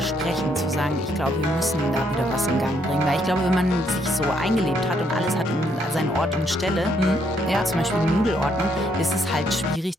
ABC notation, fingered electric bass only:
X:1
M:4/4
L:1/8
Q:1/4=172
K:Elyd
V:1 name="Fingered electric bass" clef=bass
B,,,3 F,,2 F,, E,,2- | E,,3 B,,,3 F,,,2- | F,,,3 C,,3 B,,,2- | B,,,3 B,,3 A,,2- |
A,,3 ^E,,3 D,,2- | D,,3 A,,,3 C,,2- | C,,3 F,,3 B,,,2 |]